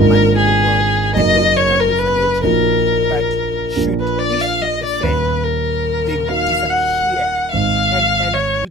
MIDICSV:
0, 0, Header, 1, 3, 480
1, 0, Start_track
1, 0, Key_signature, -6, "minor"
1, 0, Tempo, 803213
1, 940, Tempo, 867052
1, 1419, Time_signature, 6, 3, 24, 8
1, 2860, Tempo, 828729
1, 4300, Tempo, 787402
1, 4983, End_track
2, 0, Start_track
2, 0, Title_t, "Violin"
2, 0, Program_c, 0, 40
2, 0, Note_on_c, 0, 70, 80
2, 214, Note_off_c, 0, 70, 0
2, 218, Note_on_c, 0, 68, 75
2, 687, Note_off_c, 0, 68, 0
2, 692, Note_on_c, 0, 75, 80
2, 937, Note_on_c, 0, 73, 75
2, 946, Note_off_c, 0, 75, 0
2, 1066, Note_on_c, 0, 70, 70
2, 1074, Note_off_c, 0, 73, 0
2, 1168, Note_on_c, 0, 71, 70
2, 1176, Note_off_c, 0, 70, 0
2, 1416, Note_off_c, 0, 71, 0
2, 1424, Note_on_c, 0, 70, 73
2, 2142, Note_off_c, 0, 70, 0
2, 2283, Note_on_c, 0, 71, 54
2, 2388, Note_on_c, 0, 74, 63
2, 2396, Note_off_c, 0, 71, 0
2, 2511, Note_on_c, 0, 77, 58
2, 2519, Note_off_c, 0, 74, 0
2, 2628, Note_on_c, 0, 75, 60
2, 2636, Note_off_c, 0, 77, 0
2, 2743, Note_off_c, 0, 75, 0
2, 2746, Note_on_c, 0, 74, 57
2, 2855, Note_on_c, 0, 71, 66
2, 2863, Note_off_c, 0, 74, 0
2, 3090, Note_on_c, 0, 70, 54
2, 3098, Note_off_c, 0, 71, 0
2, 3581, Note_on_c, 0, 77, 67
2, 3590, Note_off_c, 0, 70, 0
2, 3819, Note_on_c, 0, 78, 55
2, 3827, Note_off_c, 0, 77, 0
2, 4293, Note_off_c, 0, 78, 0
2, 4296, Note_on_c, 0, 77, 70
2, 4793, Note_on_c, 0, 73, 64
2, 4802, Note_off_c, 0, 77, 0
2, 4983, Note_off_c, 0, 73, 0
2, 4983, End_track
3, 0, Start_track
3, 0, Title_t, "Grand piano"
3, 0, Program_c, 1, 0
3, 0, Note_on_c, 1, 32, 53
3, 0, Note_on_c, 1, 44, 61
3, 0, Note_on_c, 1, 58, 45
3, 0, Note_on_c, 1, 62, 47
3, 0, Note_on_c, 1, 65, 47
3, 80, Control_c, 1, 64, 127
3, 676, Note_off_c, 1, 58, 0
3, 679, Note_off_c, 1, 44, 0
3, 680, Note_off_c, 1, 32, 0
3, 680, Note_off_c, 1, 62, 0
3, 680, Note_off_c, 1, 65, 0
3, 693, Note_on_c, 1, 30, 53
3, 694, Note_on_c, 1, 58, 43
3, 695, Note_on_c, 1, 42, 59
3, 696, Note_on_c, 1, 63, 42
3, 701, Note_on_c, 1, 66, 44
3, 708, Control_c, 1, 64, 0
3, 819, Control_c, 1, 64, 127
3, 1395, Note_off_c, 1, 30, 0
3, 1395, Note_off_c, 1, 58, 0
3, 1395, Note_off_c, 1, 63, 0
3, 1396, Note_off_c, 1, 42, 0
3, 1398, Note_off_c, 1, 66, 0
3, 1415, Note_on_c, 1, 34, 49
3, 1415, Note_on_c, 1, 46, 49
3, 1415, Note_on_c, 1, 58, 38
3, 1419, Note_on_c, 1, 63, 39
3, 1423, Note_on_c, 1, 66, 39
3, 1429, Control_c, 1, 64, 0
3, 1534, Control_c, 1, 64, 127
3, 2130, Note_off_c, 1, 34, 0
3, 2130, Note_off_c, 1, 46, 0
3, 2130, Note_off_c, 1, 58, 0
3, 2132, Note_off_c, 1, 63, 0
3, 2134, Note_off_c, 1, 66, 0
3, 2152, Note_on_c, 1, 46, 51
3, 2153, Note_on_c, 1, 58, 36
3, 2155, Note_on_c, 1, 34, 42
3, 2155, Note_on_c, 1, 62, 36
3, 2159, Note_on_c, 1, 65, 36
3, 2165, Control_c, 1, 64, 0
3, 2275, Control_c, 1, 64, 127
3, 2838, Note_off_c, 1, 46, 0
3, 2838, Note_off_c, 1, 58, 0
3, 2839, Note_off_c, 1, 62, 0
3, 2840, Note_off_c, 1, 34, 0
3, 2841, Note_off_c, 1, 65, 0
3, 2852, Note_on_c, 1, 27, 44
3, 2854, Note_on_c, 1, 39, 48
3, 2869, Control_c, 1, 64, 0
3, 2976, Control_c, 1, 64, 127
3, 3582, Note_on_c, 1, 58, 36
3, 3586, Note_on_c, 1, 63, 36
3, 3588, Note_on_c, 1, 66, 39
3, 4273, Note_off_c, 1, 27, 0
3, 4275, Note_off_c, 1, 39, 0
3, 4278, Note_off_c, 1, 58, 0
3, 4280, Note_off_c, 1, 63, 0
3, 4281, Note_off_c, 1, 66, 0
3, 4303, Note_on_c, 1, 44, 48
3, 4304, Note_on_c, 1, 32, 43
3, 4311, Control_c, 1, 64, 0
3, 4418, Control_c, 1, 64, 127
3, 4983, Note_off_c, 1, 32, 0
3, 4983, Note_off_c, 1, 44, 0
3, 4983, End_track
0, 0, End_of_file